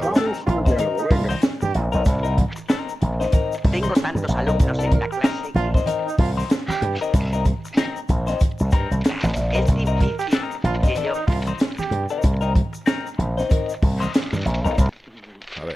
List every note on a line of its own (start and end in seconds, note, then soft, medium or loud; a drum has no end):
0.02 0.10 G4 medium
0.02 muted clean electric guitar stroke medium
0.02 shaker medium
0.14 0.38 C4 medium
0.14 0.39 D#4 medium
0.14 0.39 A#4 medium
0.14 snare loud
0.14 closed hi-hat medium
0.14 muted conga soft
0.14 shaker medium
0.34 shaker medium
0.46 0.71 A#1 medium
0.46 0.58 F4 medium
0.46 muted clean electric guitar stroke soft
0.46 closed hi-hat medium
0.46 muted conga soft
0.46 high conga medium
0.46 low conga medium
0.65 0.77 C4 medium
0.65 0.78 D#4 soft
0.65 0.77 C5 medium
0.65 kick medium
0.65 snare soft
0.65 shaker medium
0.78 1.00 C4 medium
0.78 1.00 D#4 medium
0.78 1.01 A#4 medium
0.78 closed hi-hat medium
0.78 high conga medium
0.78 shaker medium
0.98 1.09 D#4 loud
0.98 shaker medium
1.10 1.34 C2 medium
1.10 1.23 F4 medium
1.10 muted clean electric guitar stroke soft
1.10 kick loud
1.10 open hi-hat medium
1.10 high conga soft
1.29 1.41 C4 soft
1.29 1.41 D#4 medium
1.29 1.41 C5 medium
1.29 high conga medium
1.29 shaker medium
1.42 snare loud
1.42 closed hi-hat loud
1.42 muted conga soft
1.42 shaker medium
1.61 1.71 G2 medium
1.61 1.87 G4 loud
1.61 muted clean electric guitar stroke soft
1.61 high conga medium
1.61 shaker medium
1.75 1.89 A#1 medium
1.75 closed hi-hat medium
1.75 muted conga soft
1.75 low conga medium
1.92 2.03 B1 medium
1.92 2.04 C4 medium
1.92 2.05 D#4 medium
1.92 2.05 A#4 medium
1.92 shaker soft
2.05 2.43 C2 loud
2.05 muted clean electric guitar stroke soft
2.05 kick loud
2.05 closed hi-hat medium
2.05 muted conga soft
2.05 shaker medium
2.23 2.36 C4 medium
2.23 2.37 D#4 medium
2.23 2.38 A#4 medium
2.23 shaker medium
2.38 kick medium
2.38 closed hi-hat medium
2.38 muted conga soft
2.38 high conga loud
2.56 muted clean electric guitar stroke soft
2.56 shaker medium
2.68 2.92 C4 medium
2.68 2.92 D#4 medium
2.68 2.93 A#4 medium
2.68 snare loud
2.68 closed hi-hat medium
2.68 muted conga soft
2.68 shaker medium
2.89 shaker medium
3.01 3.25 A#1 medium
3.01 muted clean electric guitar stroke medium
3.01 closed hi-hat medium
3.01 high conga medium
3.01 low conga medium
3.20 3.31 C4 soft
3.20 3.32 D#4 medium
3.20 3.32 C5 medium
3.20 snare soft
3.20 shaker medium
3.32 3.54 C4 medium
3.32 3.54 D#4 medium
3.32 3.55 A#4 medium
3.32 kick loud
3.32 closed hi-hat medium
3.32 muted conga soft
3.32 high conga medium
3.32 shaker medium
3.52 shaker medium
3.63 3.88 C2 medium
3.63 muted clean electric guitar stroke soft
3.63 kick loud
3.63 open hi-hat medium
3.63 high conga soft
3.83 3.95 C4 soft
3.83 3.95 D#4 medium
3.83 3.95 C5 medium
3.83 closed hi-hat soft
3.83 high conga medium
3.83 shaker medium
3.95 snare loud
3.95 closed hi-hat medium
3.95 shaker medium
4.15 4.24 G2 medium
4.15 muted clean electric guitar stroke soft
4.15 high conga medium
4.15 shaker medium
4.28 4.42 A#1 medium
4.28 closed hi-hat medium
4.28 muted conga soft
4.28 low conga medium
4.47 4.56 B1 medium
4.47 4.58 C4 medium
4.47 4.59 D#4 medium
4.47 4.59 A#4 medium
4.47 shaker medium
4.59 4.97 C2 loud
4.59 muted clean electric guitar stroke medium
4.59 kick loud
4.59 closed hi-hat medium
4.59 muted conga soft
4.59 shaker medium
4.79 4.91 C4 medium
4.79 4.92 D#4 medium
4.79 4.92 A#4 medium
4.79 shaker medium
4.92 5.07 A#4 medium
4.92 muted clean electric guitar stroke soft
4.92 kick medium
4.92 closed hi-hat medium
4.92 muted conga soft
4.92 high conga medium
5.11 5.19 G4 medium
5.11 muted clean electric guitar stroke medium
5.11 shaker medium
5.23 5.44 C4 medium
5.23 5.45 D#4 medium
5.23 5.45 A#4 medium
5.23 snare loud
5.23 closed hi-hat medium
5.23 shaker medium
5.44 shaker medium
5.54 5.78 A#1 medium
5.54 5.67 F4 loud
5.54 muted clean electric guitar stroke medium
5.54 closed hi-hat medium
5.54 muted conga soft
5.54 high conga medium
5.54 low conga medium
5.74 5.85 C4 soft
5.74 5.86 D#4 medium
5.74 5.86 C5 medium
5.74 kick medium
5.74 snare soft
5.74 shaker medium
5.86 6.08 C4 medium
5.86 6.08 D#4 medium
5.86 6.09 A#4 medium
5.86 closed hi-hat medium
5.86 muted conga soft
5.86 high conga medium
5.86 shaker medium
6.06 6.17 D#4 loud
6.06 shaker medium
6.18 6.42 C2 loud
6.18 6.30 F4 medium
6.18 muted clean electric guitar stroke medium
6.18 kick loud
6.18 open hi-hat medium
6.18 muted conga soft
6.18 high conga soft
6.37 6.49 C4 medium
6.37 6.50 D#4 medium
6.37 6.49 C5 medium
6.37 high conga medium
6.37 shaker soft
6.50 muted clean electric guitar stroke medium
6.50 snare loud
6.50 closed hi-hat medium
6.50 shaker medium
6.68 6.94 G4 loud
6.68 muted slap bass stroke soft
6.68 muted clean electric guitar stroke medium
6.68 snare soft
6.68 high conga loud
6.68 shaker medium
6.81 6.96 G2 medium
6.81 closed hi-hat medium
6.81 low conga medium
7.01 7.13 C4 medium
7.01 7.14 D#4 medium
7.01 7.14 A#4 medium
7.01 shaker soft
7.14 7.51 C2 medium
7.14 kick loud
7.14 closed hi-hat medium
7.14 shaker medium
7.33 7.45 C4 medium
7.33 7.45 D#4 medium
7.33 7.46 A#4 medium
7.33 shaker medium
7.45 muted clean electric guitar stroke soft
7.45 kick medium
7.45 closed hi-hat medium
7.45 muted conga soft
7.45 high conga medium
7.45 shaker medium
7.65 muted clean electric guitar stroke soft
7.65 shaker medium
7.77 7.99 C4 medium
7.77 7.99 D#4 medium
7.77 8.00 A#4 medium
7.77 snare loud
7.77 closed hi-hat medium
7.77 muted conga soft
7.77 shaker medium
7.96 shaker medium
8.08 8.32 A#1 medium
8.08 muted clean electric guitar stroke soft
8.08 kick medium
8.08 closed hi-hat medium
8.08 high conga medium
8.08 low conga medium
8.08 shaker soft
8.27 8.41 C4 soft
8.27 8.40 D#4 medium
8.27 8.39 C5 medium
8.27 snare soft
8.27 closed hi-hat medium
8.27 shaker medium
8.40 kick medium
8.40 closed hi-hat medium
8.40 high conga medium
8.40 shaker medium
8.59 8.70 C2 medium
8.59 muted clean electric guitar stroke medium
8.59 shaker medium
8.71 8.87 G2 medium
8.71 8.94 C4 medium
8.71 8.91 D#4 loud
8.71 8.90 A#4 loud
8.71 kick loud
8.71 closed hi-hat medium
8.71 high conga soft
8.71 shaker medium
8.91 9.01 C2 medium
8.91 muted clean electric guitar stroke soft
8.91 closed hi-hat soft
8.91 high conga medium
8.91 shaker medium
9.04 muted clean electric guitar stroke soft
9.04 snare loud
9.04 closed hi-hat medium
9.04 shaker medium
9.23 9.33 A1 medium
9.23 muted clean electric guitar stroke soft
9.23 snare soft
9.23 high conga medium
9.23 shaker medium
9.36 9.55 A#1 medium
9.36 closed hi-hat medium
9.36 muted conga soft
9.36 low conga medium
9.36 shaker medium
9.55 9.65 B1 medium
9.55 9.66 C4 medium
9.55 9.67 D#4 medium
9.55 9.68 A#4 medium
9.55 shaker soft
9.67 10.06 C2 loud
9.67 kick loud
9.67 closed hi-hat medium
9.67 muted conga soft
9.67 shaker medium
9.86 9.99 C4 medium
9.86 10.00 D#4 medium
9.86 10.01 A#4 medium
9.86 shaker medium
9.99 10.15 A#4 medium
9.99 muted clean electric guitar stroke soft
9.99 kick medium
9.99 closed hi-hat medium
9.99 muted conga soft
9.99 high conga medium
10.19 10.27 G4 loud
10.19 muted clean electric guitar stroke soft
10.19 shaker medium
10.31 10.55 C4 medium
10.31 10.56 D#4 medium
10.31 10.56 A#4 medium
10.31 snare loud
10.31 closed hi-hat medium
10.31 shaker medium
10.51 shaker medium
10.63 10.87 A#1 medium
10.63 10.76 F4 loud
10.63 muted clean electric guitar stroke soft
10.63 closed hi-hat medium
10.63 muted conga soft
10.63 high conga medium
10.63 low conga medium
10.83 10.94 C4 soft
10.83 10.95 D#4 medium
10.83 10.95 C5 medium
10.83 kick medium
10.83 snare soft
10.83 closed hi-hat soft
10.83 shaker medium
10.95 11.18 C4 medium
10.95 11.19 D#4 medium
10.95 11.19 A#4 medium
10.95 closed hi-hat medium
10.95 high conga medium
10.95 shaker medium
11.14 11.25 D#4 loud
11.14 shaker medium
11.27 11.51 C2 medium
11.27 11.39 F4 loud
11.27 muted clean electric guitar stroke soft
11.27 kick loud
11.27 open hi-hat medium
11.27 muted conga soft
11.27 high conga soft
11.46 11.58 C4 medium
11.46 11.59 D#4 medium
11.46 11.59 C5 medium
11.46 closed hi-hat soft
11.46 high conga medium
11.46 shaker medium
11.59 snare loud
11.59 closed hi-hat loud
11.59 muted conga soft
11.59 shaker medium
11.78 12.04 G4 loud
11.78 muted slap bass stroke soft
11.78 muted clean electric guitar stroke soft
11.78 high conga medium
11.78 shaker medium
11.91 12.05 G2 medium
11.91 closed hi-hat medium
11.91 muted conga soft
11.91 low conga medium
12.09 12.22 C4 medium
12.09 12.23 D#4 medium
12.09 12.24 A#4 medium
12.09 shaker soft
12.22 12.60 C2 loud
12.22 muted clean electric guitar stroke soft
12.22 kick loud
12.22 closed hi-hat loud
12.22 shaker medium
12.41 12.52 C4 medium
12.41 12.53 D#4 medium
12.41 12.54 A#4 medium
12.41 shaker medium
12.53 muted clean electric guitar stroke soft
12.53 kick medium
12.53 closed hi-hat medium
12.53 muted conga soft
12.53 high conga loud
12.73 muted clean electric guitar stroke soft
12.73 shaker medium
12.86 13.08 C4 medium
12.86 13.08 D#4 medium
12.86 13.09 A#4 medium
12.86 snare loud
12.86 closed hi-hat medium
12.86 muted conga soft
12.86 shaker medium
13.07 shaker soft
13.17 13.42 A#1 medium
13.17 muted clean electric guitar stroke soft
13.17 closed hi-hat medium
13.17 high conga medium
13.17 low conga medium
13.37 13.48 C4 soft
13.37 13.49 D#4 medium
13.37 13.49 C5 medium
13.37 snare soft
13.37 shaker medium
13.49 13.71 C4 medium
13.49 13.72 D#4 medium
13.49 13.72 A#4 medium
13.49 kick loud
13.49 closed hi-hat medium
13.49 high conga medium
13.49 shaker medium
13.69 shaker medium
13.82 14.06 C2 medium
13.82 muted clean electric guitar stroke soft
13.82 kick loud
13.82 open hi-hat medium
13.82 muted conga soft
13.82 high conga medium
14.00 14.12 C4 medium
14.00 14.12 D#4 medium
14.00 14.12 C5 medium
14.00 closed hi-hat soft
14.00 high conga medium
14.00 shaker medium
14.13 muted clean electric guitar stroke soft
14.13 snare loud
14.13 closed hi-hat medium
14.13 shaker medium
14.33 14.42 G2 medium
14.33 muted clean electric guitar stroke medium
14.33 high conga medium
14.33 shaker medium
14.45 14.60 A#1 medium
14.45 closed hi-hat medium
14.45 muted conga soft
14.45 low conga medium
14.65 14.74 B1 medium
14.65 14.76 C4 medium
14.65 14.77 D#4 medium
14.65 14.77 A#4 medium
14.65 shaker medium
14.77 14.89 C2 loud
14.77 muted clean electric guitar stroke soft
14.77 kick medium
14.77 closed hi-hat medium
14.77 muted conga soft
14.77 shaker medium